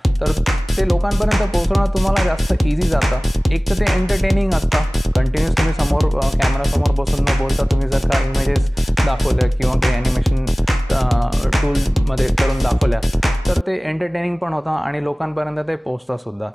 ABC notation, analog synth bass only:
X:1
M:4/4
L:1/16
Q:1/4=141
K:C
V:1 name="Analog synth bass" clef=bass
z2 E,,, E,,, z2 E,,, E,,, z2 E,,, E,,, z2 E,,, E,,, | z2 E,,, E,,, z2 E,,, B,,, z2 E,,, E,,, z2 E,,, E,,, | z2 E,,, E,,, z2 E,,, E,,, z2 E,,, E,,, z2 E,,, E,,, | z2 E,,, E,,, z2 E,,, B,,, z2 E,,, E,,, z2 E,,, E,, |
z2 E,,, E,,, z2 E,,, E,,, z2 E,,, E,,, z2 E,,, E,,, | z2 E,,, E,,, z2 E,,, B,,, z2 E,,, E,,, z2 E,,, E,,, | z2 E,,, E,,, z2 E,,, E,,, z2 E,,, E,,, z2 E,,, E,,, | z2 E,,, E,,, z2 E,,, B,,, z2 E,,, E,,, z2 E,,, E,, |]